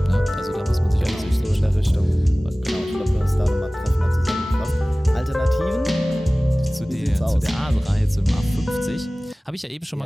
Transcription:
Already playing: F#1 F#3 A3 D4 A4 B4 D5 E5
0.11 B4, shaker
0.26 A4, closed hi-hat, shaker
0.52 G4, shaker
0.66 E1 F#4, kick, closed hi-hat, shaker
0.90 kick, shaker
1.05 E4, finger snap, snare, closed hi-hat, shaker
1.30 kick, shaker
1.45 F#1, open hi-hat
1.71 shaker
1.85 E1 F#3 A3 D4, kick, closed hi-hat, shaker
2.11 shaker
2.25 kick, closed hi-hat
2.51 shaker
2.65 F#4, finger snap, snare, closed hi-hat, shaker
2.92 G4, shaker
3.06 F#1, kick, closed hi-hat, shaker
3.21 A4
3.31 shaker
3.46 B4, kick, closed hi-hat, shaker
3.72 A4, shaker
3.86 E1, kick, closed hi-hat, shaker
4.01 B4
4.11 shaker
4.25 A4, finger snap, snare, closed hi-hat, shaker
4.51 B4, kick, shaker
4.65 D2, open hi-hat
4.81 G4
4.92 shaker
5.05 A4, kick, closed hi-hat, shaker
5.32 C5, shaker
5.45 kick, closed hi-hat
5.61 D5
5.71 shaker
5.85 E3 G3 C4, finger snap, snare, closed hi-hat, shaker
6.11 shaker
6.26 C2, kick, closed hi-hat, shaker
6.51 shaker
6.66 closed hi-hat, shaker
6.92 shaker
7.06 D2, kick, closed hi-hat, shaker
7.30 kick, shaker
7.45 finger snap, snare, closed hi-hat, shaker
7.70 kick, shaker
7.85 G1, open hi-hat
8.12 shaker
8.26 A1 D3 G3 B3, kick, snare, crash
8.68 B4

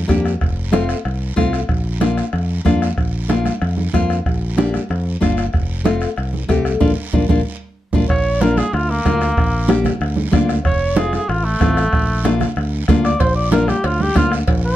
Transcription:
0.08 F2 A#3 D4 G4, bombo low, bombo rim, high conga, short guiro
0.25 bombo rim, short guiro
0.41 F1, bombo low, bombo rim, high conga, long guiro
0.72 A3 C4 F4, bombo rim, high conga, short guiro
0.89 bombo rim, short guiro
1.05 C2, bombo rim, high conga, long guiro
1.36 C2 A3 C4 F4, bombo low, bombo rim, high conga, short guiro
1.53 bombo rim, short guiro
1.69 A#1, bombo low, bombo rim, high conga, long guiro
2.00 A#3 D4 F4, bombo rim, high conga, short guiro
2.17 bombo rim, short guiro
2.33 F2, bombo rim, high conga, long guiro
2.65 F2 A#3 D4 F4, bombo low, bombo rim, high conga, short guiro
2.82 bombo rim, short guiro
2.97 A#1, bombo low, bombo rim, high conga, long guiro
3.29 A#3 D4 F4, bombo rim, high conga, short guiro
3.45 bombo rim, high conga, short guiro
3.61 F2, bombo rim, high conga, long guiro
3.77 high conga
3.93 F2 A#3 D4 F4, bombo low, bombo rim, high conga, short guiro
4.10 bombo rim, short guiro
4.26 A#1, bombo low, bombo rim, high conga, long guiro
4.57 A#3 D4 G4, bombo rim, high conga, short guiro
4.74 bombo rim, high conga, short guiro
4.89 F2, bombo rim, high conga, long guiro
5.21 G1 A#3 D4 F4, bombo low, bombo rim, high conga, short guiro
5.37 bombo rim, short guiro
5.53 F1, bombo low, bombo rim, high conga, long guiro
5.84 A3 C4 F4, bombo rim, high conga, short guiro
6.01 bombo rim, short guiro
6.16 C2, bombo rim, high conga, long guiro
6.34 high conga
6.49 C2 A3 C4 G4, bombo low, bombo rim, high conga, short guiro
6.65 bombo rim, short guiro
6.80 A#1 A#3 D4 F4, bombo low, high conga, long guiro
7.13 A#1 A#3 D4 F4, bombo low, high conga, long guiro
7.29 A#1 A#3 D4 F4, bombo low, high conga, long guiro
7.93 A#1 A#3 D4 F4, bombo low, high conga, long guiro
8.09 A#1 C#5, bombo low, bombo rim, high conga, long guiro
8.41 A#3 D4 F4 A#4, bombo rim, high conga, short guiro
8.57 G#4, bombo rim, high conga, short guiro
8.73 D2 F4, bombo rim, high conga, long guiro
8.90 A#3
9.05 D2 A#3 D4 F4, bombo low, bombo rim, high conga, short guiro
9.21 bombo rim, short guiro
9.37 A#1, bombo low, bombo rim, high conga, long guiro
9.68 A#3 D4 G4, bombo rim, high conga, short guiro
9.85 bombo rim, high conga, low conga, short guiro
10.01 D2, bombo rim, high conga, long guiro
10.16 high conga
10.31 D2 A#3 D4 F4, bombo low, bombo rim, high conga, low conga, short guiro
10.49 bombo rim, short guiro
10.64 F1 C#5, bombo low, bombo rim, high conga, long guiro
10.96 A3 C4 F4 G#4, bombo rim, high conga, short guiro
11.13 G#4, bombo rim, high conga, short guiro
11.29 A1 F4, bombo rim, high conga, long guiro
11.45 A3
11.60 A1 A3 C4 F4, bombo low, bombo rim, high conga, short guiro
11.77 bombo rim, short guiro
11.93 A#1, bombo low, bombo rim, high conga, long guiro
12.24 A#3 D4 F4, bombo rim, high conga, short guiro
12.40 bombo rim, low conga, short guiro
12.56 D2, bombo rim, high conga, long guiro
12.88 D2 A#3 D4 F4, bombo low, bombo rim, high conga, low conga, short guiro
13.04 D5, bombo rim, short guiro
13.20 A#1 C5, bombo low, bombo rim, cowbell, high conga, long guiro
13.35 D5
13.52 A#3 D4 F4 A#4, bombo rim, cowbell, high conga, short guiro
13.68 G4, bombo rim, high conga, short guiro
13.84 D2 F4, bombo rim, cowbell, high conga, long guiro
14.00 G4, high conga
14.15 D2 A#3 D4 F4, bombo low, bombo rim, cowbell, high conga, short guiro
14.32 bombo rim, short guiro
14.47 A#1, bombo low, bombo rim, cowbell, high conga, long guiro
14.65 C5

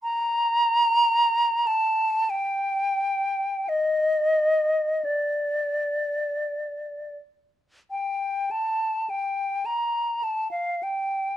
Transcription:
0.03 A#5
1.67 A5
2.30 G5
3.69 D#5
5.05 D5
7.91 G5
8.51 A5
9.10 G5
9.66 A#5
10.23 A5
10.51 F5
10.83 G5

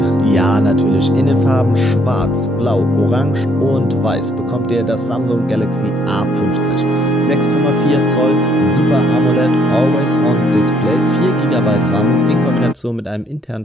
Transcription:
Already playing: G#2 D3 G3 C4 F4 A#4
4.08 C3
4.37 F3
4.45 A#3
5.06 G#4
5.44 D#4

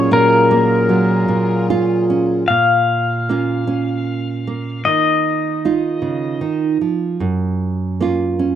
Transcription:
Already playing: A#2 F#3 A#3 C#4 F4 G#4 C#5
0.11 A#2 F4 A#4
0.51 A#3
0.89 F#3
1.28 A#2
1.70 F4
2.10 C#4
2.48 A#2 F5
3.29 A#3 C#4 F4
3.67 C#4
4.47 A#3
4.85 D#3 D#5
5.65 D#4 F4
6.02 C#3
6.41 D#3
6.81 F3
7.20 F#2
8.00 A#3 C#4 F4
8.39 C#4

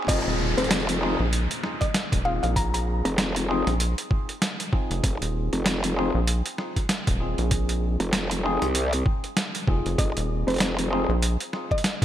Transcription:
0.02 mid tom
0.05 mid tom
0.07 F1 C4 D#4 F4 G#4 D#5, kick, closed hi-hat, mid tom, crash, downlifter
0.27 D#1
0.57 F1 C5, closed hi-hat
0.64 closed hi-hat
0.71 snare, closed hi-hat
0.80 closed hi-hat
0.89 closed hi-hat
1.01 C4 D#4 F4 G#4
1.20 A#1
1.33 closed hi-hat
1.51 closed hi-hat
1.64 snare
1.81 D#5, kick, closed hi-hat
1.94 snare, closed hi-hat
2.12 D#1, kick, closed hi-hat
2.25 C4 D#4 F4 G#4 F5
2.43 A#1 F5, closed hi-hat
2.56 A#5, kick, closed hi-hat
2.74 A#5, closed hi-hat
3.05 F1 A#5, closed hi-hat
3.18 A#5, snare, closed hi-hat
3.36 closed hi-hat
3.49 C4 D#4 F4 G#4
3.67 A#1, snare, closed hi-hat
3.80 closed hi-hat
3.98 closed hi-hat
4.11 kick
4.29 closed hi-hat
4.42 snare, closed hi-hat
4.60 closed hi-hat
4.73 C4 D#4 F4 G#4, kick
4.91 F1, closed hi-hat
5.04 F1, kick, closed hi-hat
5.22 D#1, closed hi-hat
5.53 F1, closed hi-hat
5.66 snare, closed hi-hat
5.84 closed hi-hat
5.96 C4 D#4 F4 G#4
6.15 A#1
6.27 closed hi-hat
6.46 closed hi-hat
6.58 snare
6.76 kick, closed hi-hat
6.89 snare, closed hi-hat
7.07 D#1, kick, closed hi-hat
7.20 C4 D#4 F4 G#4
7.38 A#1, closed hi-hat
7.51 kick, closed hi-hat
7.69 closed hi-hat
8.00 F1, closed hi-hat
8.13 snare, closed hi-hat
8.31 closed hi-hat
8.44 C4 D#4 F4 G#4
8.62 C2, snare, closed hi-hat
8.75 closed hi-hat
8.93 closed hi-hat
9.06 kick
9.24 closed hi-hat
9.37 snare, closed hi-hat
9.55 closed hi-hat
9.68 F1 C4 D#4 F4 G#4, kick
9.86 F1, closed hi-hat
9.98 F1 D#5, kick, closed hi-hat
10.17 D#1, closed hi-hat
10.47 F1 C5, closed hi-hat
10.50 closed hi-hat
10.54 closed hi-hat
10.56 closed hi-hat
10.58 snare, closed hi-hat
10.60 closed hi-hat
10.79 closed hi-hat
10.91 C4 D#4 F4 G#4
11.09 A#1
11.22 closed hi-hat
11.40 closed hi-hat
11.53 snare
11.71 D#5, kick
11.78 closed hi-hat
11.84 snare, closed hi-hat

